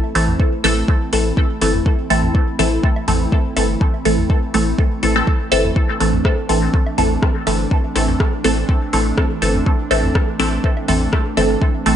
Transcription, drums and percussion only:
0.15 open hi-hat medium
0.28 mid tom medium
0.40 kick loud
0.64 open hi-hat medium
0.88 kick loud
1.13 open hi-hat medium
1.37 kick loud
1.61 open hi-hat medium
1.74 mid tom medium
1.86 kick loud
2.10 open hi-hat medium
2.23 mid tom medium
2.35 kick loud
2.59 open hi-hat medium
2.83 kick loud
2.96 low woodblock medium
3.08 mid tom medium
3.08 open hi-hat medium
3.32 kick loud
3.56 open hi-hat medium
3.56 low woodblock medium
3.81 kick loud
4.05 open hi-hat medium
4.18 mid tom medium
4.30 kick loud
4.54 open hi-hat medium
4.78 kick loud
5.03 open hi-hat medium
5.27 kick loud
5.52 open hi-hat medium
5.65 mid tom medium
5.76 kick loud
6.00 open hi-hat medium
6.13 mid tom medium
6.25 kick loud
6.25 cross-stick medium
6.49 open hi-hat medium
6.74 kick loud
6.87 low woodblock medium
6.98 mid tom medium
6.98 open hi-hat medium
7.22 kick loud
7.22 cross-stick medium
7.47 open hi-hat medium
7.47 low woodblock medium
7.71 kick loud
7.96 open hi-hat medium
8.09 mid tom medium
8.20 kick loud
8.20 cross-stick medium
8.44 open hi-hat medium
8.69 kick loud
8.93 open hi-hat medium
9.18 kick loud
9.18 cross-stick medium
9.42 open hi-hat medium
9.55 mid tom medium
9.66 kick loud
9.91 open hi-hat medium
10.04 mid tom medium
10.15 kick loud
10.15 cross-stick medium
10.40 open hi-hat medium
10.64 kick loud
10.77 low woodblock medium
10.88 mid tom medium
10.88 open hi-hat medium
11.13 kick loud
11.13 cross-stick medium
11.37 open hi-hat medium
11.37 low woodblock medium
11.62 kick loud
11.86 open hi-hat medium

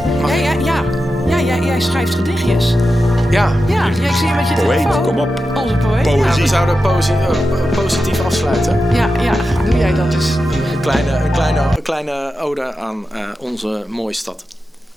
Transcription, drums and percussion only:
7.32 snare soft
7.73 snare medium
7.92 snare medium
8.13 snare medium
8.33 snare medium
8.53 snare medium
8.71 mid tom medium
8.91 mid tom medium
9.33 snare medium
9.52 floor tom medium
9.71 kick loud
9.71 closed hi-hat medium
10.12 closed hi-hat soft
10.53 closed hi-hat medium
10.92 snare loud
10.92 closed hi-hat medium
11.34 closed hi-hat soft
11.73 kick medium

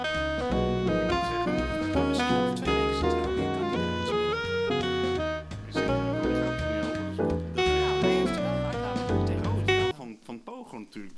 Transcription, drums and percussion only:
0.14 hi-hat pedal soft
0.14 ride medium
0.38 snare soft
0.51 ride medium
0.87 ride soft
1.09 kick medium
1.09 ride medium
1.23 hi-hat pedal soft
1.58 ride medium
1.81 snare soft
1.93 ride soft
2.17 snare soft
2.29 hi-hat pedal soft
2.29 ride medium
2.52 ride soft
2.65 hi-hat pedal medium
2.65 ride medium
2.89 ride soft
3.01 ride soft
3.24 kick medium
3.24 ride medium
3.37 hi-hat pedal soft
3.73 ride medium
4.09 ride soft
4.45 ride soft
4.81 hi-hat pedal medium
4.81 ride medium
5.03 snare soft
5.03 ride soft
5.15 ride soft
5.51 hi-hat pedal soft
5.51 ride soft
5.88 ride medium
6.23 ride soft
6.47 ride soft
6.59 hi-hat pedal soft
6.59 ride medium
6.83 snare soft
6.83 ride soft
6.95 ride medium
7.30 ride soft
7.66 hi-hat pedal soft
7.66 ride medium
7.89 ride soft
8.02 ride medium
8.25 snare medium
8.37 ride medium
8.72 hi-hat pedal soft
8.72 ride medium
8.96 snare medium
8.96 ride soft
9.09 ride medium
9.44 ride medium
9.79 hi-hat pedal medium
9.79 ride medium

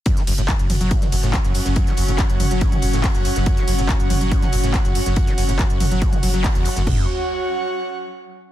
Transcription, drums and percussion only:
0.06 kick loud
0.06 closed hi-hat loud
0.06 closed hi-hat medium
0.06 ride medium
0.17 snare medium
0.17 closed hi-hat medium
0.27 closed hi-hat medium
0.27 open hi-hat loud
0.27 ride medium
0.38 closed hi-hat medium
0.48 kick loud
0.48 snare loud
0.48 clap loud
0.48 closed hi-hat medium
0.48 ride medium
0.59 closed hi-hat medium
0.70 closed hi-hat medium
0.70 mid tom medium
0.70 open hi-hat loud
0.70 ride medium
0.81 closed hi-hat soft
0.81 closed hi-hat medium
0.91 kick loud
0.91 closed hi-hat medium
0.91 ride medium
1.02 snare soft
1.02 closed hi-hat medium
1.02 mid tom medium
1.12 closed hi-hat medium
1.12 open hi-hat loud
1.12 ride medium
1.23 snare medium
1.23 closed hi-hat medium
1.33 kick loud
1.33 snare loud
1.33 clap loud
1.33 closed hi-hat medium
1.33 ride medium
1.45 snare soft
1.45 closed hi-hat medium
1.54 closed hi-hat medium
1.54 open hi-hat medium
1.54 ride medium
1.65 snare medium
1.65 closed hi-hat medium
1.76 kick loud
1.76 closed hi-hat medium
1.76 ride medium
1.87 snare soft
1.87 closed hi-hat medium
1.97 closed hi-hat medium
1.97 open hi-hat loud
1.97 ride medium
2.08 closed hi-hat medium
2.08 closed hi-hat soft
2.18 kick loud
2.18 snare loud
2.18 clap loud
2.18 closed hi-hat medium
2.18 ride medium
2.30 closed hi-hat medium
2.40 closed hi-hat medium
2.40 mid tom medium
2.40 open hi-hat loud
2.40 ride medium
2.51 closed hi-hat medium
2.61 kick loud
2.61 closed hi-hat medium
2.61 ride medium
2.72 closed hi-hat medium
2.72 mid tom medium
2.82 closed hi-hat medium
2.82 open hi-hat loud
2.82 ride medium
2.93 snare medium
2.93 closed hi-hat medium
3.04 kick loud
3.04 snare loud
3.04 clap loud
3.04 closed hi-hat medium
3.04 open hi-hat medium
3.04 ride medium
3.15 snare soft
3.15 closed hi-hat medium
3.25 closed hi-hat medium
3.25 open hi-hat medium
3.25 ride medium
3.36 snare medium
3.36 closed hi-hat medium
3.46 kick loud
3.46 closed hi-hat medium
3.46 ride medium
3.57 snare soft
3.57 closed hi-hat medium
3.68 closed hi-hat medium
3.68 open hi-hat loud
3.68 ride medium
3.79 closed hi-hat medium
3.89 kick loud
3.89 snare loud
3.89 clap loud
3.89 closed hi-hat medium
3.89 ride medium
4.00 closed hi-hat medium
4.10 closed hi-hat medium
4.10 mid tom medium
4.10 open hi-hat loud
4.10 ride medium
4.21 closed hi-hat soft
4.21 closed hi-hat medium
4.32 kick loud
4.32 closed hi-hat medium
4.32 ride medium
4.42 snare medium
4.42 closed hi-hat medium
4.42 mid tom medium
4.52 closed hi-hat medium
4.52 open hi-hat loud
4.52 ride medium
4.63 snare soft
4.63 closed hi-hat medium
4.74 kick loud
4.74 snare loud
4.74 clap loud
4.74 closed hi-hat medium
4.74 ride medium
4.85 snare soft
4.85 closed hi-hat medium
4.95 closed hi-hat medium
4.95 open hi-hat loud
4.95 ride medium
5.06 snare medium
5.06 closed hi-hat medium
5.16 kick loud
5.16 closed hi-hat medium
5.16 ride medium
5.27 snare medium
5.27 closed hi-hat medium
5.38 closed hi-hat medium
5.38 open hi-hat loud
5.38 ride medium
5.49 closed hi-hat medium
5.49 closed hi-hat soft
5.59 kick loud
5.59 snare loud
5.59 clap loud
5.59 closed hi-hat medium
5.59 ride medium
5.70 closed hi-hat medium
5.80 closed hi-hat medium
5.80 mid tom medium
5.80 open hi-hat loud
5.80 ride medium
5.91 closed hi-hat medium
6.02 kick loud
6.02 closed hi-hat medium
6.02 ride medium
6.13 closed hi-hat medium
6.13 mid tom medium
6.23 closed hi-hat medium
6.23 open hi-hat loud
6.23 ride medium
6.34 snare medium
6.34 closed hi-hat medium
6.44 kick loud
6.44 snare loud
6.44 clap loud
6.44 closed hi-hat medium
6.44 open hi-hat medium
6.44 ride medium
6.55 snare soft
6.55 closed hi-hat medium
6.65 closed hi-hat medium
6.65 open hi-hat loud
6.65 ride medium
6.76 snare medium
6.76 closed hi-hat medium
6.87 kick loud
6.87 floor tom loud
6.87 crash medium

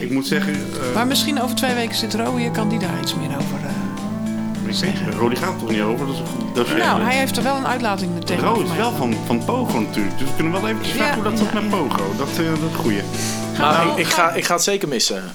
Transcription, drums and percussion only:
0.54 kick loud
0.54 closed hi-hat medium
0.83 snare soft
0.83 closed hi-hat medium
1.12 kick loud
1.12 closed hi-hat medium
1.41 closed hi-hat medium
1.69 snare medium
1.69 closed hi-hat medium
1.97 closed hi-hat medium
2.26 closed hi-hat medium
2.54 closed hi-hat medium
2.83 kick loud
2.83 closed hi-hat medium
3.11 kick medium
3.11 closed hi-hat medium
3.40 snare loud
3.40 closed hi-hat medium
3.69 snare soft
3.69 closed hi-hat medium
3.97 kick medium
3.97 snare soft
3.97 closed hi-hat medium
4.26 closed hi-hat medium
4.55 kick loud
4.55 closed hi-hat medium
4.84 closed hi-hat medium
5.12 kick loud
5.12 closed hi-hat medium
5.41 closed hi-hat medium
5.69 snare medium
5.69 closed hi-hat medium
5.98 closed hi-hat medium
6.26 closed hi-hat medium
6.55 snare soft
6.55 closed hi-hat medium
6.83 kick loud
6.83 closed hi-hat medium
7.12 kick medium
7.12 closed hi-hat medium
7.41 snare loud
7.41 closed hi-hat medium
7.69 closed hi-hat medium
7.98 kick loud
7.98 closed hi-hat medium
8.26 closed hi-hat medium
8.55 kick loud
8.55 closed hi-hat medium
8.84 closed hi-hat medium
9.12 kick loud
9.12 snare soft
9.12 closed hi-hat medium
9.41 closed hi-hat medium
9.69 snare loud
9.69 closed hi-hat medium
9.98 closed hi-hat medium
10.27 closed hi-hat medium
10.56 closed hi-hat medium
10.84 kick loud
10.84 closed hi-hat medium
11.13 kick medium
11.13 closed hi-hat medium
11.41 snare loud
11.41 closed hi-hat medium
11.70 snare soft
11.70 closed hi-hat medium
11.98 kick loud
11.98 closed hi-hat medium
12.27 snare soft
12.27 closed hi-hat medium
12.56 kick loud
12.56 closed hi-hat medium
12.85 kick medium
12.85 snare soft
12.85 closed hi-hat medium
13.14 closed hi-hat medium
13.43 closed hi-hat medium
13.71 snare loud
13.71 closed hi-hat medium
14.00 closed hi-hat medium

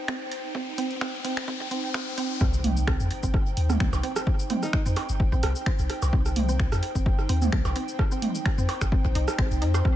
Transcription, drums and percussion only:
0.08 finger snap medium
0.08 kick loud
0.32 open hi-hat medium
0.55 kick loud
0.78 open hi-hat medium
0.91 open hi-hat soft
1.01 finger snap medium
1.01 kick loud
1.25 open hi-hat medium
1.37 finger snap medium
1.37 kick medium
1.48 kick loud
1.60 kick medium
1.71 open hi-hat medium
1.94 finger snap medium
1.94 kick loud
1.94 open hi-hat soft
2.18 open hi-hat loud
2.41 kick loud
2.41 cross-stick soft
2.54 shaker soft
2.64 mid tom medium
2.64 open hi-hat medium
2.77 shaker medium
2.87 finger snap medium
2.87 kick loud
2.87 cross-stick medium
3.00 shaker soft
3.11 open hi-hat medium
3.23 kick medium
3.23 shaker medium
3.34 kick loud
3.34 cross-stick soft
3.57 open hi-hat medium
3.69 cross-stick soft
3.69 mid tom loud
3.69 shaker medium
3.80 finger snap loud
3.80 kick loud
3.93 percussion blips medium
3.93 shaker soft
4.03 open hi-hat medium
4.16 cross-stick medium
4.16 shaker medium
4.27 kick loud
4.39 shaker soft
4.50 mid tom medium
4.50 open hi-hat loud
4.63 cross-stick soft
4.63 shaker medium
4.73 finger snap loud
4.73 kick loud
4.86 shaker soft
4.96 cross-stick soft
4.96 open hi-hat loud
4.96 percussion blips medium
5.09 shaker medium
5.20 kick loud
5.32 kick medium
5.43 cross-stick medium
5.43 open hi-hat loud
5.55 shaker medium
5.66 finger snap medium
5.66 kick loud
5.79 shaker soft
5.90 cross-stick soft
5.90 open hi-hat loud
6.02 percussion blips medium
6.02 shaker medium
6.13 kick loud
6.25 cross-stick soft
6.25 shaker soft
6.36 mid tom medium
6.36 open hi-hat loud
6.49 shaker medium
6.59 finger snap medium
6.59 kick loud
6.72 cross-stick medium
6.72 shaker soft
6.83 open hi-hat loud
6.95 kick medium
6.95 shaker medium
7.06 kick loud
7.19 cross-stick soft
7.29 open hi-hat loud
7.42 mid tom medium
7.42 shaker medium
7.52 finger snap medium
7.52 kick loud
7.52 cross-stick soft
7.65 percussion blips medium
7.65 shaker soft
7.76 open hi-hat loud
7.88 shaker soft
7.99 kick loud
7.99 cross-stick medium
8.11 shaker soft
8.22 mid tom medium
8.22 open hi-hat loud
8.35 shaker medium
8.46 finger snap medium
8.46 kick loud
8.46 cross-stick soft
8.58 shaker soft
8.69 open hi-hat loud
8.69 percussion blips medium
8.81 finger snap medium
8.81 kick medium
8.81 cross-stick soft
8.81 shaker soft
8.92 kick loud
9.05 kick medium
9.15 open hi-hat loud
9.28 cross-stick medium
9.28 shaker soft
9.39 finger snap medium
9.39 kick loud
9.51 shaker soft
9.62 open hi-hat loud
9.74 cross-stick soft
9.74 percussion blips medium
9.74 shaker soft
9.85 kick loud
9.85 cross-stick soft

